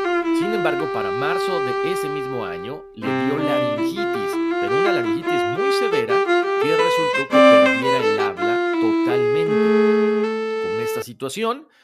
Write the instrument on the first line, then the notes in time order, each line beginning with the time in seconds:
viola
0.05 F4
0.24 E4
0.42 F4
0.80 G4
3.03 C3 C4
3.40 D4
3.78 E4
3.97 F4
4.14 G4
4.33 E4
4.51 F4
4.69 G4
4.86 F4
5.05 E4
5.22 F4
5.57 G4
5.92 A4
6.10 G4
6.27 F4
6.44 G4
6.62 A4
6.79 B4
7.14 C5
7.31 C4 D5
7.66 C5
7.84 B4
8.01 A4
8.19 G4
8.38 F4
8.73 E4
9.10 G#4
9.48 A3 G#4
10.24 A4